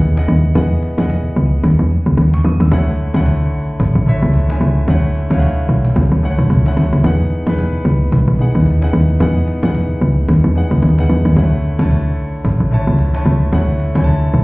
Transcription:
Already playing: log drum bass D#2, grand piano E3 B3 G#4 D#5 F#5 G5 G#5
0.01 cajon bass
0.16 grand piano E3 B3 G#4 D#5 F#5, cajon slap
0.28 log drum bass D#2, cajon slap
0.44 cajon slap
0.54 log drum bass E2, grand piano E3 B3 G#4 D#5 F#5, cajon bass
0.71 cajon slap
0.83 cajon slap
0.97 log drum bass E2, grand piano E3 B3 G#4 D#5 F#5, cajon slap
1.10 cajon bass
1.25 cajon slap
1.36 log drum bass C#2, cajon slap
1.52 cajon slap
1.64 log drum bass D#2, cajon bass
1.79 log drum bass E2, cajon slap
1.91 cajon slap
2.06 log drum bass C#2, cajon slap
2.17 log drum bass D#2, cajon bass
2.34 grand piano C#6, cajon slap
2.44 log drum bass E2, grand piano D#6, cajon slap
2.60 log drum bass D#2, grand piano E6, cajon slap
2.70 log drum bass D2, grand piano D3 A3 E4 C#5 F#5, cajon bass
2.87 cajon slap
2.99 cajon slap
3.13 log drum bass D2, grand piano D3 A3 E4 C#5 F#5, cajon slap
3.26 cajon bass
3.41 cajon slap
3.53 log drum bass B1, cajon slap
3.80 log drum bass A1, cajon bass
3.95 log drum bass A1, cajon slap
4.06 grand piano D3 A3 E4 C#5 E5, cajon slap
4.23 log drum bass C#2
4.34 cajon bass
4.49 grand piano D3 A3 E4 C#5 G#5, cajon slap
4.61 log drum bass C#2, cajon slap
4.87 log drum bass D2, grand piano D3 A3 E4 C#5 F#5, cajon bass
5.03 cajon slap
5.15 cajon slap
5.30 log drum bass D2, grand piano D3 A3 E4 C#5 F5, cajon slap
5.39 grand piano F#5, cajon bass
5.58 cajon slap
5.69 log drum bass B1, cajon slap
5.85 cajon slap
5.96 log drum bass C#2, cajon bass
6.12 log drum bass D2, cajon slap
6.22 grand piano D3 A3 E4 C#5 F#5
6.39 log drum bass B1
6.50 log drum bass C#2, cajon bass
6.65 grand piano D3 A3 E4 C#5 F#5, cajon slap
6.77 log drum bass D2, cajon slap
6.93 log drum bass C#2, cajon slap
7.03 log drum bass E2, grand piano E3 B3 D#4 G#4 F#5, cajon bass
7.20 cajon slap
7.31 cajon slap
7.46 log drum bass E2, grand piano E3 B3 D#4 G#4 B4, cajon slap
7.58 cajon bass
7.74 cajon slap
7.85 log drum bass C#2, cajon slap
8.01 cajon slap
8.12 log drum bass B1, cajon bass
8.28 log drum bass B1, cajon slap
8.39 grand piano E3 B3 D#4 G#4 F#5, cajon slap
8.55 log drum bass D#2, cajon slap
8.66 cajon bass
8.81 grand piano E3 B3 D#4 G#4 F#5, cajon slap
8.93 log drum bass D#2, cajon slap
9.09 cajon slap
9.19 log drum bass E2, grand piano E3 B3 D#4 G#4 F#5, cajon bass
9.36 cajon slap
9.48 cajon slap
9.62 log drum bass E2, grand piano E3 B3 D#4 G#4 F#5, cajon slap
9.75 cajon bass
9.90 cajon slap
10.01 log drum bass C#2, cajon slap
10.17 cajon slap
10.28 log drum bass D#2, cajon bass
10.44 log drum bass E2, cajon slap
10.55 grand piano E3 B3 D#4 G#4 F#5
10.71 log drum bass C#2
10.82 log drum bass D#2, cajon bass
10.97 grand piano E3 B3 D#4 G#4 F#5, cajon slap
11.09 log drum bass E2, cajon slap
11.25 log drum bass D#2, cajon slap
11.36 log drum bass D2, grand piano D3 A3 E4 C#5 F#5, cajon bass
11.52 cajon slap
11.63 cajon slap
11.78 log drum bass D2, grand piano D3 A3 E4 C#5 A5, cajon slap
11.91 cajon bass
12.06 cajon slap
12.17 log drum bass B1, cajon slap
12.45 log drum bass A1, cajon bass
12.60 log drum bass A1, cajon slap
12.71 grand piano D3 A3 E4 C#5 A5, cajon slap
12.87 log drum bass C#2
12.99 cajon bass
13.13 grand piano D3 A3 E4 C#5 A5, cajon slap
13.25 log drum bass C#2, cajon slap
13.52 log drum bass D2, grand piano D3 A3 E4 C#5 F#5, cajon bass
13.68 cajon slap
13.80 cajon slap
13.94 log drum bass D2, grand piano D3 A3 E4 C#5 G#5, cajon slap
14.04 grand piano A5, cajon bass
14.22 cajon slap
14.34 log drum bass B1

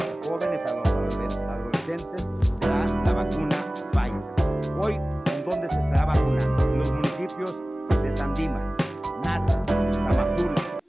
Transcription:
Already playing: upright piano A3 C4 D#4 C5 D5 G5 A5
0.00 upright piano G4 D#5
0.22 upright piano A4, shaker
0.41 upright piano C5 D5, shaker
0.65 upright piano D#5, shaker
0.84 upright bass G1, upright piano A3 D4 E4 G4 B4, kick, closed hi-hat, shaker
1.11 shaker
1.30 shaker
1.74 snare, closed hi-hat, shaker
1.98 muted upright bass stroke, shaker
2.17 upright bass F#1, shaker
2.42 kick, shaker
2.62 upright bass E1, upright piano G3 D4 E4 F#4 B4, closed hi-hat, shaker
2.87 shaker
3.05 upright piano F#3 D4 E4 F#4 B4, kick, shaker
3.11 upright piano G3
3.32 shaker
3.51 snare, closed hi-hat, shaker
3.75 shaker
3.93 upright bass G1, kick, shaker
4.37 upright bass D2, upright piano A3 D4 E4 G4 C5, kick, closed hi-hat, shaker
4.63 shaker
4.83 shaker
5.26 upright piano D5, snare, closed hi-hat, shaker
5.51 upright piano E5, muted upright bass stroke, shaker
5.69 upright bass D2, upright piano F#5, shaker
5.94 upright piano G5, kick, shaker
6.14 upright bass C2, upright piano A3 C4 D#4 G4 C5, kick, closed hi-hat, shaker
6.40 shaker
6.57 upright piano A3 C4 D#4 G4 C5, kick, shaker
6.85 shaker
7.04 snare, closed hi-hat, shaker
7.29 shaker
7.46 shaker
7.88 upright bass G1, upright piano A3 D4 E4 G4 B4, kick, closed hi-hat, shaker
8.16 shaker
8.36 shaker
8.79 snare, closed hi-hat, shaker
9.04 upright piano B5, muted upright bass stroke, shaker
9.23 upright bass F#1, upright piano G5, shaker
9.48 upright piano E5, kick, shaker
9.68 upright bass E1, upright piano G3 D4 E4 F#4 B4, closed hi-hat, shaker
9.93 shaker
10.09 upright piano G3 D4 E4 F#4 C5, kick, shaker
10.18 upright piano D5
10.38 shaker
10.57 snare, closed hi-hat, shaker

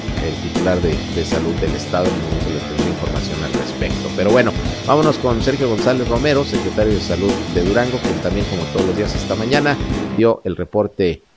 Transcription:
0.00 picked electric bass A1
0.08 kick
0.17 picked electric bass E1, kick, crash
0.36 picked electric bass E1, crash
0.54 picked electric bass E1, snare, crash
0.73 picked electric bass E1, crash
0.83 kick
0.92 picked electric bass E1, kick, crash
1.11 picked electric bass E1, crash
1.29 picked electric bass E1, snare, crash
1.47 picked electric bass E1, crash
1.58 kick
1.67 picked electric bass D2, kick, crash
1.85 picked electric bass D2, crash
2.04 picked electric bass D2, snare, crash
2.23 picked electric bass A1, crash
2.32 kick
2.40 picked electric bass D2, kick, crash
2.59 picked electric bass D2, crash
2.78 picked electric bass D2, snare, crash
2.97 picked electric bass D2, crash
3.07 kick
3.16 picked electric bass C2, kick, crash
3.34 picked electric bass C2, crash
3.52 picked electric bass C2, snare, crash
3.72 picked electric bass C2, crash
3.81 kick
3.90 picked electric bass C2, kick, crash
4.09 picked electric bass C2, crash
4.27 picked electric bass C2, snare, crash
4.47 picked electric bass B1, crash
4.56 kick
4.65 picked electric bass A1, kick, crash
4.84 picked electric bass A1, crash
5.02 picked electric bass A1, snare, crash
5.21 picked electric bass E1, crash
5.31 kick
5.40 picked electric bass A1, kick, crash
5.58 picked electric bass A1, crash
5.77 picked electric bass A1, snare, crash
5.96 picked electric bass A1, crash
6.06 kick
6.15 picked electric bass E1, kick, crash
6.33 picked electric bass E1, crash
6.52 picked electric bass E1, snare, crash
6.72 picked electric bass E1, crash
6.81 kick
6.91 picked electric bass E1, kick, crash
7.09 picked electric bass E1, crash
7.27 picked electric bass E1, snare, crash
7.46 picked electric bass E1, crash
7.56 kick
7.65 picked electric bass D2, kick, crash
7.84 picked electric bass D2, crash
8.03 picked electric bass D2, snare, crash
8.20 picked electric bass A1, crash
8.31 kick
8.40 picked electric bass D2, kick, crash
8.57 picked electric bass D2, crash
8.77 picked electric bass D2, snare, crash
8.95 picked electric bass D2, crash
9.06 kick
9.15 picked electric bass C2, kick, crash
9.33 picked electric bass C2, crash
9.51 picked electric bass C2, snare, crash
9.69 picked electric bass C2, crash
9.80 kick
9.89 picked electric bass C2, kick, snare
10.07 picked electric bass C2

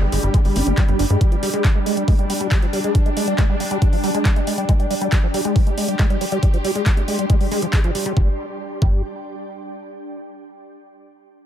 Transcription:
Already playing: synth drone G3 G4, ambient pad D4 G4 D5 B5
0.01 analog synth bass G1, acid bass G#3
0.12 analog synth bass G1, acid bass G#3, open hi-hat
0.23 analog synth bass G1, acid bass G3, closed hi-hat
0.34 acid bass G#3, kick, closed hi-hat
0.45 analog synth bass G1, acid bass G3, open hi-hat
0.56 analog synth bass G1, acid bass D4, open hi-hat
0.67 analog synth bass G1, acid bass G#3, closed hi-hat
0.78 acid bass G3, kick, clap, closed hi-hat
0.88 analog synth bass G1, acid bass G3, closed hi-hat
0.99 analog synth bass G1, acid bass D4, open hi-hat
1.10 analog synth bass G2, acid bass G#3, closed hi-hat
1.21 acid bass G3, synth drone D4, kick, closed hi-hat
1.32 acid bass F3, closed hi-hat
1.43 acid bass G3, open hi-hat
1.54 acid bass G#3, closed hi-hat
1.64 acid bass G3, kick, clap, closed hi-hat
1.75 acid bass G#3, ambient pad G5
1.86 acid bass G#3, open hi-hat
1.97 acid bass G3, closed hi-hat
2.08 acid bass G#3, kick, open hi-hat
2.19 acid bass G3, closed hi-hat
2.30 acid bass G3, open hi-hat
2.41 acid bass G3, closed hi-hat
2.51 acid bass G3, kick, clap, closed hi-hat
2.62 acid bass F3, closed hi-hat
2.73 acid bass G3, open hi-hat
2.84 acid bass G#3, closed hi-hat
2.95 acid bass G3, kick, closed hi-hat
3.06 acid bass G#3, closed hi-hat
3.17 acid bass G#3, open hi-hat
3.28 acid bass G3, closed hi-hat
3.38 acid bass G#3, kick, clap, closed hi-hat
3.49 acid bass G3
3.60 acid bass G3, open hi-hat
3.71 acid bass G3, closed hi-hat
3.82 acid bass G3, kick, closed hi-hat
3.93 acid bass F3, open hi-hat
4.04 acid bass G3, open hi-hat
4.14 acid bass G#3, closed hi-hat
4.25 acid bass G3, kick, clap, closed hi-hat
4.36 acid bass G#3, closed hi-hat
4.47 acid bass G#3, open hi-hat
4.58 acid bass G3, closed hi-hat
4.69 acid bass G#3, synth drone G4, kick, closed hi-hat
4.80 acid bass G3, closed hi-hat
4.91 acid bass G3, open hi-hat
5.01 acid bass G3, closed hi-hat
5.12 acid bass G3, kick, clap, closed hi-hat
5.23 acid bass F3, ambient pad C6
5.34 acid bass G3, open hi-hat
5.45 acid bass G#3, closed hi-hat
5.56 acid bass G3, kick, open hi-hat
5.67 acid bass G#3, closed hi-hat
5.78 acid bass G#3, open hi-hat
5.88 acid bass G3, closed hi-hat
5.99 acid bass G#3, kick, clap, closed hi-hat
6.10 acid bass G3, closed hi-hat
6.21 acid bass G3, open hi-hat
6.32 acid bass G3, closed hi-hat
6.43 acid bass G3, kick, closed hi-hat
6.54 acid bass F3, closed hi-hat
6.64 acid bass G3, open hi-hat
6.75 acid bass G#3, closed hi-hat
6.86 acid bass G3, kick, clap, closed hi-hat
6.97 acid bass G#3, closed hi-hat
7.08 acid bass G#3, open hi-hat
7.19 acid bass G3, closed hi-hat
7.30 acid bass G#3, kick, closed hi-hat
7.41 acid bass G3, open hi-hat
7.51 acid bass G#3, open hi-hat
7.62 acid bass F3, closed hi-hat
7.73 acid bass G#3, kick, clap, closed hi-hat
7.84 acid bass F3, closed hi-hat
7.95 acid bass G3, open hi-hat
8.06 acid bass G3, closed hi-hat
8.17 analog synth bass G1, acid bass G3, ambient pad D4, kick
8.23 ambient pad G4
8.30 ambient pad D5
8.36 ambient pad G5
8.82 analog synth bass G1, acid bass G3, kick

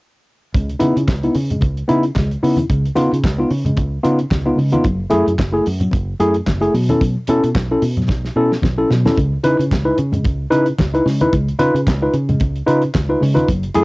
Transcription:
0.54 fingered electric bass C#2, tine electric piano C#3 G#3, kick, closed hi-hat, muted conga
0.69 closed hi-hat
0.80 fingered electric bass C#3, tine electric piano B3 D#4 E4, closed hi-hat, muted conga
0.96 fingered electric bass C#3, tine electric piano D#4 E4, closed hi-hat
1.08 fingered electric bass C#2, kick, snare, clap, high conga
1.23 tine electric piano B3 D#4 E4, closed hi-hat
1.35 fingered electric bass C#3, open hi-hat, muted conga
1.50 tine electric piano C#3 G#3, closed hi-hat, low conga
1.61 fingered electric bass C#2, kick, closed hi-hat, muted conga
1.77 closed hi-hat
1.88 fingered electric bass C#3, tine electric piano B3 D#4 E4, closed hi-hat
2.03 closed hi-hat
2.15 fingered electric bass C#2, tine electric piano C#3 G#3, kick, snare, clap, high conga
2.31 closed hi-hat
2.43 fingered electric bass C#3, tine electric piano B3 D#4 E4, open hi-hat
2.57 tine electric piano D#4 E4, closed hi-hat, high conga
2.70 fingered electric bass C#2, tine electric piano C#3 G#3, kick, closed hi-hat, muted conga
2.85 closed hi-hat
2.95 fingered electric bass C#3, tine electric piano B3 D#4 F4, closed hi-hat, muted conga
3.12 fingered electric bass C#3, tine electric piano D#4 F4, closed hi-hat
3.24 fingered electric bass C#2, kick, snare, clap, high conga
3.38 tine electric piano B3 D#4 F4
3.51 fingered electric bass C#3, open hi-hat
3.65 tine electric piano C#3 G#3, closed hi-hat, low conga
3.77 fingered electric bass C#2, kick, closed hi-hat, muted conga
4.03 fingered electric bass C#3, tine electric piano B3 D#4 F4, closed hi-hat
4.19 closed hi-hat
4.31 fingered electric bass C#2, kick, snare, clap, high conga
4.46 tine electric piano B3 D#4 F4
4.56 tine electric piano C#3 G#3, fingered electric bass C#3, open hi-hat
4.72 tine electric piano B3 D#4 F4, closed hi-hat, high conga
4.83 fingered electric bass F#1, tine electric piano F#3, kick, closed hi-hat, muted conga
5.10 fingered electric bass F#2, tine electric piano A3 E4 G#4, closed hi-hat, muted conga
5.26 fingered electric bass F#2, tine electric piano E4 G#4, closed hi-hat
5.39 fingered electric bass F#1, kick, snare, clap, high conga
5.52 tine electric piano A3 E4 G#4
5.66 fingered electric bass F#2, open hi-hat
5.80 tine electric piano F#3, closed hi-hat, low conga
5.91 fingered electric bass F#1, kick, closed hi-hat, muted conga
6.20 fingered electric bass F#2, tine electric piano A3 E4 G#4, closed hi-hat
6.34 closed hi-hat
6.47 fingered electric bass F#1, kick, snare, clap, high conga
6.61 tine electric piano A3 E4 G#4, closed hi-hat
6.73 tine electric piano B2 F#3, fingered electric bass B2, open hi-hat
6.89 tine electric piano C#4 E4 A4, closed hi-hat, high conga
7.01 tine electric piano B2 F#3, kick, closed hi-hat, muted conga
7.27 fingered electric bass B2, tine electric piano C#4 E4 A4, closed hi-hat, muted conga
7.43 fingered electric bass B2, tine electric piano E4 A4, closed hi-hat
7.55 fingered electric bass B1, kick, snare, clap, high conga
7.71 tine electric piano C#4 E4 A4
7.82 fingered electric bass B2, open hi-hat, muted conga
7.97 tine electric piano B2 F#3, closed hi-hat, low conga
8.08 fingered electric bass B1, kick, snare, muted conga
8.25 snare
8.36 fingered electric bass B2, tine electric piano C#4 E4 A4
8.52 snare
8.62 fingered electric bass B1, kick, snare, high conga
8.78 tine electric piano C#4 E4 A4
8.90 tine electric piano B2 F#3, fingered electric bass B2, snare
9.05 tine electric piano C#4 E4 A4, snare, high conga
9.17 fingered electric bass C#2, tine electric piano C#3 G#3, kick, closed hi-hat, muted conga
9.44 fingered electric bass C#3, tine electric piano D#4 E4 B4, closed hi-hat, muted conga
9.57 fingered electric bass C#3, tine electric piano E4 B4, closed hi-hat
9.71 fingered electric bass C#2, kick, snare, clap, high conga
9.85 tine electric piano D#4 E4 B4
9.98 fingered electric bass C#3, closed hi-hat, muted conga
10.12 tine electric piano C#3 G#3, closed hi-hat, low conga
10.24 fingered electric bass C#2, kick, closed hi-hat, muted conga
10.51 fingered electric bass C#3, tine electric piano D#4 E4 B4, closed hi-hat
10.66 closed hi-hat
10.78 fingered electric bass C#2, kick, snare, clap, high conga
10.94 tine electric piano D#4 E4 B4, closed hi-hat
11.05 fingered electric bass C#3, tine electric piano C#3 G#3, snare, open hi-hat
11.21 tine electric piano D#4 E4 B4, closed hi-hat, high conga
11.33 fingered electric bass C#2, tine electric piano C#3 G#3, kick, closed hi-hat, muted conga
11.48 closed hi-hat
11.59 fingered electric bass C#3, tine electric piano D#4 F4 B4, closed hi-hat, muted conga
11.74 fingered electric bass C#3, tine electric piano F4 B4, closed hi-hat
11.87 fingered electric bass C#2, kick, snare, clap, high conga
12.02 tine electric piano D#4 F4 B4
12.13 fingered electric bass C#3, closed hi-hat
12.29 tine electric piano C#3 G#3, closed hi-hat, low conga
12.40 fingered electric bass C#2, kick, closed hi-hat, muted conga
12.55 closed hi-hat
12.66 fingered electric bass C#3, tine electric piano D#4 F4 B4, closed hi-hat
12.81 closed hi-hat
12.95 fingered electric bass C#2, kick, snare, clap, high conga
13.09 tine electric piano D#4 F4 B4
13.21 tine electric piano C#3 G#3, fingered electric bass C#3, open hi-hat
13.34 tine electric piano D#4 F4 B4, closed hi-hat, high conga
13.48 fingered electric bass F#1, tine electric piano F#3, kick, closed hi-hat, muted conga
13.63 closed hi-hat
13.74 fingered electric bass F#2, tine electric piano A3 E4 G#4, closed hi-hat, muted conga

